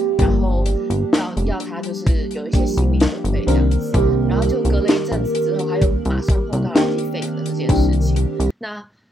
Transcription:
Already playing: fm electric piano F3 G#3 A#3 C4 G4
0.19 analog synth bass G1, fm electric piano F3 G3 A#3 D4 G4, kick, closed hi-hat
0.66 closed hi-hat
0.90 analog synth bass G1, closed hi-hat
1.13 snare, closed hi-hat
1.37 analog synth bass F1, closed hi-hat
1.60 closed hi-hat
1.83 closed hi-hat
2.07 kick, closed hi-hat
2.31 closed hi-hat
2.53 fm electric piano F3 G3 A#3 D4 G4, kick, closed hi-hat
2.77 analog synth bass C2, closed hi-hat
3.00 snare, closed hi-hat
3.24 analog synth bass G1, closed hi-hat
3.47 analog synth bass C2, fm electric piano D#3 A#3 C4 D4 A#4, closed hi-hat
3.71 closed hi-hat
3.93 analog synth bass C2, fm electric piano D#3 A#3 C4 D4 G4, kick, closed hi-hat
4.42 closed hi-hat
4.65 analog synth bass C2, closed hi-hat
4.88 snare, closed hi-hat
5.11 analog synth bass A#1, closed hi-hat
5.35 closed hi-hat
5.59 closed hi-hat
5.82 analog synth bass C2, kick, closed hi-hat
6.05 analog synth bass C2, closed hi-hat
6.28 kick, closed hi-hat
6.52 analog synth bass C2, closed hi-hat
6.75 fm electric piano D#3 A#3 C4 D4 G4, snare, closed hi-hat
6.98 closed hi-hat
7.22 closed hi-hat
7.46 closed hi-hat
7.68 analog synth bass C2, fm electric piano D#3 A#3 C4 D4 G4, kick, closed hi-hat
7.93 closed hi-hat
8.16 closed hi-hat
8.39 analog synth bass C2, closed hi-hat

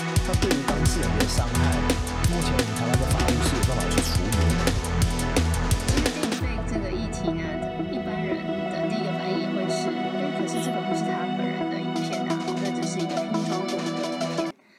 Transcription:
Already playing: synth drone E3 B3 F#4
0.07 snare
0.16 kick, closed hi-hat, ride
0.25 closed hi-hat
0.34 kick, closed hi-hat
0.42 kick, snare
0.51 snare, closed hi-hat, ride
0.68 wobble bass E1, snare, closed hi-hat
0.77 closed hi-hat
0.85 detuned saw bass E1, synth drone A4, kick, closed hi-hat, ride
0.94 closed hi-hat
1.03 closed hi-hat
1.20 snare, closed hi-hat, ride
1.29 snare
1.38 kick, closed hi-hat
1.46 snare
1.55 detuned saw bass E2, closed hi-hat, ride
1.64 snare
1.72 detuned saw bass E1, closed hi-hat
1.90 snare, closed hi-hat, ride
1.98 kick, snare
2.07 detuned saw bass E1, closed hi-hat
2.24 kick, closed hi-hat, open hi-hat, ride
2.33 closed hi-hat
2.42 closed hi-hat
2.59 snare, closed hi-hat, ride
2.68 snare
2.76 closed hi-hat
2.85 snare
2.94 wobble bass D2, kick, closed hi-hat, ride
3.02 closed hi-hat
3.10 kick, snare, closed hi-hat
3.20 kick, snare
3.28 snare, closed hi-hat, ride
3.37 snare
3.46 detuned saw bass E1, snare, closed hi-hat
3.54 snare, closed hi-hat
3.63 detuned saw bass E1, kick, closed hi-hat, ride
3.72 closed hi-hat
3.80 closed hi-hat
3.97 snare, closed hi-hat, ride
4.06 snare
4.15 kick, closed hi-hat
4.23 snare
4.32 detuned saw bass E2, closed hi-hat, ride
4.41 snare
4.50 detuned saw bass E1, snare, closed hi-hat
4.58 snare, closed hi-hat
4.67 snare, closed hi-hat, ride
4.75 kick, snare, closed hi-hat
4.84 detuned saw bass E1, closed hi-hat
5.02 kick, closed hi-hat, open hi-hat, ride
5.11 closed hi-hat
5.19 closed hi-hat
5.36 detuned saw bass E2, snare, closed hi-hat, ride
5.45 snare
5.54 detuned saw bass E1, closed hi-hat
5.63 snare
5.71 kick, closed hi-hat, ride
5.80 closed hi-hat
5.88 kick, snare, closed hi-hat
5.93 snare, closed hi-hat
5.97 kick, snare, closed hi-hat
6.06 snare, closed hi-hat, ride
6.14 closed hi-hat
6.23 snare, closed hi-hat, high tom
6.31 snare, closed hi-hat
6.40 synth drone E3 B3 F#4, string section B3, synth pluck E4, impact
6.58 synth pluck E5
6.75 string section G3, synth pluck E4
6.85 string section E5
6.93 synth pluck F#4
7.09 string section F#5
7.27 synth pluck E4
7.45 synth pluck E4
7.62 synth pluck E5
7.79 synth pluck E4
7.97 synth pluck F#4
8.31 synth pluck E4
8.49 synth pluck E4
8.66 synth pluck E5
8.83 synth pluck E4
9.01 synth pluck F#4
9.35 synth pluck E4
9.53 synth pluck E4
9.70 synth pluck E5
9.87 synth pluck E4
10.05 synth pluck F#4
10.39 synth pluck E4
10.57 synth pluck E4
10.74 synth pluck E5
10.91 synth pluck E4
11.09 synth pluck F#4
11.43 synth pluck B4
11.61 synth pluck E4
11.95 synth drone E4, synth pluck E4, closed hi-hat
12.04 closed hi-hat
12.13 synth pluck E5, closed hi-hat
12.30 synth pluck E4, closed hi-hat
12.39 snare
12.47 synth pluck F#4, closed hi-hat
12.56 snare
12.65 closed hi-hat
12.73 string section D5
12.82 synth pluck E4, closed hi-hat
12.99 synth pluck E4, closed hi-hat
13.09 snare
13.17 synth pluck E5, closed hi-hat
13.34 synth pluck E4, open hi-hat
13.52 synth pluck F#4, closed hi-hat
13.68 closed hi-hat
13.78 snare
13.86 synth pluck E4, closed hi-hat
13.96 snare
14.03 synth pluck E4, closed hi-hat
14.12 closed hi-hat
14.21 synth pluck E5, snare, closed hi-hat
14.30 snare
14.37 synth pluck E4, closed hi-hat
14.46 closed hi-hat

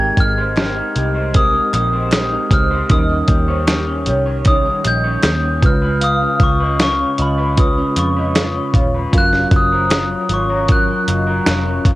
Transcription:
Already playing: tine electric piano G#3 C4 G4 A#4, clean electric guitar G#3 A#4, vibraphone G5, glockenspiel G#6
0.00 clean electric guitar D#4
0.17 picked electric bass G#1, clean electric guitar G4, glockenspiel F6, kick, closed hi-hat
0.37 clean electric guitar C5, vibraphone D#5
0.56 clean electric guitar G4, snare, clap, closed hi-hat
0.76 clean electric guitar D#4
0.95 picked electric bass C2, clean electric guitar G4, vibraphone D#5, closed hi-hat
1.15 clean electric guitar C5
1.34 tine electric piano G#3 C4 G4 A#4, clean electric guitar G#3, vibraphone C5, glockenspiel D#6, kick, closed hi-hat
1.53 clean electric guitar D#4
1.73 picked electric bass A#1, clean electric guitar G4, glockenspiel D#6, clap, closed hi-hat
1.93 clean electric guitar C5, vibraphone D#5
2.12 clean electric guitar G4, snare, clap, closed hi-hat
2.32 clean electric guitar D#4
2.51 picked electric bass C#2, clean electric guitar G4, vibraphone C5, glockenspiel F6, kick, closed hi-hat
2.70 clean electric guitar C5
2.89 picked electric bass D#2, clean electric guitar D#3, tine electric piano F3 C#4 D#4 A#4, vibraphone D#5, glockenspiel D#6, kick, closed hi-hat
2.96 tine electric piano G3
3.09 clean electric guitar C#4
3.28 picked electric bass D#2, clean electric guitar G4, kick, closed hi-hat
3.48 vibraphone C5, clean electric guitar C#5
3.67 clean electric guitar G4, snare, clap, closed hi-hat
3.87 clean electric guitar C#4
4.06 picked electric bass C2, clean electric guitar G4, vibraphone C#5, closed hi-hat
4.26 clean electric guitar C#5
4.45 clean electric guitar D#3, tine electric piano G3 C#4 D#4 C#5, glockenspiel D#6, kick, closed hi-hat
4.65 clean electric guitar C#4
4.84 picked electric bass A#1, clean electric guitar G4, vibraphone D#5, glockenspiel G6, clap, closed hi-hat
5.04 clean electric guitar C#5
5.23 picked electric bass D#2, clean electric guitar G4, snare, clap, closed hi-hat
5.44 clean electric guitar C#4
5.61 picked electric bass C#2, clean electric guitar C#3, tine electric piano G#3 C#4 F4 B4, kick, closed hi-hat
5.66 glockenspiel F6
5.82 clean electric guitar B4
6.01 clean electric guitar C#3, vibraphone F5, glockenspiel D#6, closed hi-hat
6.22 clean electric guitar C#4
6.40 picked electric bass C#2, clean electric guitar F4, glockenspiel C#6, kick, closed hi-hat
6.60 clean electric guitar B4, vibraphone D#5
6.79 clean electric guitar F4, glockenspiel C#6, snare, clap, closed hi-hat
6.99 clean electric guitar C#4
7.18 picked electric bass C#2, clean electric guitar F4, vibraphone D#5, closed hi-hat
7.22 glockenspiel B5
7.38 clean electric guitar B4
7.56 clean electric guitar C#3, tine electric piano G#3 C#4 F4 B4, vibraphone C#5, kick, closed hi-hat
7.60 glockenspiel D#6
7.77 clean electric guitar C#4
7.96 picked electric bass F2, clean electric guitar F4, glockenspiel C#6, clap, closed hi-hat
8.16 clean electric guitar B4, vibraphone D#5
8.36 clean electric guitar F4, snare, clap, closed hi-hat
8.55 clean electric guitar C#4
8.74 picked electric bass D#1, clean electric guitar F4, vibraphone C#5, kick, closed hi-hat
8.94 clean electric guitar B4
9.12 picked electric bass F#1, tine electric piano F#3 C#4 F4 A#4, clean electric guitar F#3, vibraphone F5, kick, closed hi-hat
9.18 glockenspiel F#6
9.33 clean electric guitar C#4, snare
9.51 picked electric bass F#1, clean electric guitar F4, kick, closed hi-hat
9.56 glockenspiel D#6
9.72 clean electric guitar A#4, vibraphone C5
9.91 clean electric guitar F4, snare, clap, closed hi-hat
10.11 clean electric guitar C#4
10.29 picked electric bass G#1, clean electric guitar F4, vibraphone C#5, closed hi-hat
10.34 glockenspiel C#6
10.50 clean electric guitar A#4
10.68 tine electric piano F#3 C#4 F4 A#4, clean electric guitar F#3, kick, closed hi-hat
10.72 glockenspiel F#6
10.89 clean electric guitar C#4
11.08 picked electric bass F#1, clean electric guitar F4, clap, closed hi-hat
11.27 clean electric guitar A#4
11.46 picked electric bass F1, clean electric guitar F4, snare, clap, closed hi-hat
11.66 clean electric guitar C#4
11.85 picked electric bass F#1, clean electric guitar F4, kick, closed hi-hat

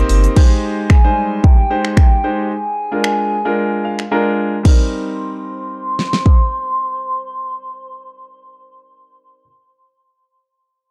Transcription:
Already playing: grand piano A#3 C4 D#4 G4 C5
0.09 analog synth bass G1, open hi-hat, shaker
0.24 closed hi-hat, shaker
0.36 grand piano G#3 D#4 G4 C5, kick, crash
0.90 soft synth lead G#5, finger snap, kick
1.04 grand piano G3 G#3 D#4 C5
1.43 soft synth lead G5, kick
1.70 grand piano G#3 D#4 G4 C5
1.85 finger snap
1.97 soft synth lead G5, finger snap, kick
2.24 grand piano G#3 D#4 G4 C5
2.51 soft synth lead G#5
2.91 grand piano G#3 D4 F4 A#4
3.04 finger snap
3.45 grand piano G#3 D4 F4 A#4
3.85 grand piano F5
3.99 finger snap
4.11 grand piano G#3 D4 F4 A#4 A#5
4.63 grand piano G3 C4 D#4, soft synth lead C6, kick, crash
4.67 grand piano A#4
5.99 snare
6.13 snare
6.26 kick

